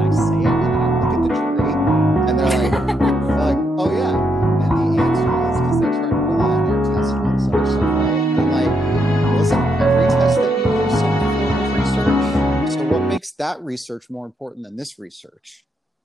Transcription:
Already playing: G#1 B3 C#4 E4 F#4 G#4
0.11 D#4
0.17 G#1 E4
0.44 E1 A3 B3 D4 F#4
0.61 F#4
0.74 E1
1.02 E1
1.17 E4
1.29 A3 B3 D4 F#4
1.58 F#1 A3 B3 D4 F#4
1.74 C#4
1.86 G#1 A#3 C#4 D#4 F#4
2.15 C#2 F#4
2.44 C#2
2.72 C2
3.00 C#2 G#3 B3 C#4 D#4 F#4
3.28 C#2 G#3 B3 D#4 F#4
3.58 D#4
3.84 F#2 G#3 B3 D#4 F#4
4.12 F#1 G#3 B3 C#4 E4 F#4
4.42 G#1 F#4
4.70 G#1 E4
4.97 E1 A3 B3 D4 F#4
5.14 F#4
5.26 E1
5.55 E1
5.71 E4
5.82 A3 B3 D4 F#4
6.10 F#1 A3 B3 D4 F#4
6.28 E4
6.39 G#1 A#3 C#4 D#4 F#4
6.68 C#2 G#4
6.96 C#2
7.24 C2
7.52 C#2 D#3 G#3 B3 D#4 F#4 G#4
7.81 C#2 G#3 B3 D#4 F#4
8.37 F#2 G#3 B3 D#4 F#4
8.65 F#1 E3 G#3 B3 C#4 E4 F#4 G#4
8.94 G#1 G#4
9.23 G#1
9.50 E1 D3 A3 B3 D4 F#4
9.79 E1 C#5
10.08 E1
10.36 A3 B3 D4 F#4 B4
10.63 F#1 A3 B3 D4 F#4 A4
10.92 G#1 C#3 A#3 C#4 D#4 F#4 G#4
11.21 C#2
11.49 C#2
11.78 C2
12.05 C#2 D#3 G#3 B3 C#4 D#4 F#4
12.33 C#2 G#3 B3 D#4 F#4
12.62 D#4
12.90 F#2 G#3 B3 D#4 F#4

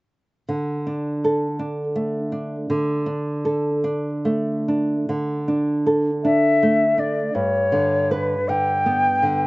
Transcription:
0.49 D3
0.87 D4
1.24 A4
1.59 D4
1.96 A3
2.32 D4
2.70 D3
3.06 D4
3.45 A4
3.84 D4
4.25 A3
4.68 D4
5.09 D3
5.48 D4
5.87 A4
6.24 D4 E5
6.63 A3
6.98 D4 D5
7.34 G2 C#5
7.72 D3
8.11 B4
8.48 D3 G5
8.86 B3
9.23 D3

